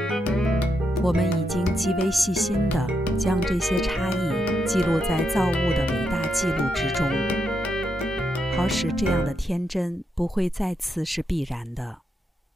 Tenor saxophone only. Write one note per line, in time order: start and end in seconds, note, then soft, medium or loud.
0.10 0.18 B3 medium
0.28 0.59 G#3 medium
3.44 3.51 C#4 medium
3.61 3.98 D#4 medium
3.97 4.32 F4 medium
4.31 4.68 D#4 medium
4.67 5.03 F4 medium
5.01 5.20 G#4 medium
5.18 5.53 G4 loud
5.54 5.91 E4 medium
5.89 6.08 G4 medium
6.07 6.59 F4 medium
6.58 6.77 A#4 loud
6.76 6.94 G4 medium
6.95 7.13 F4 loud
7.11 7.48 G4 loud
7.47 7.66 F4 medium
7.65 7.85 G4 loud
7.83 8.03 F4 medium
8.01 8.20 G4 medium
8.19 8.36 F4 medium
8.37 8.85 E4 medium
9.06 9.22 F4 medium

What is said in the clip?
我们已经极为细心地将这些差异。记录在造物的伟大记录之中，好使这样的天真不会再次是必然的。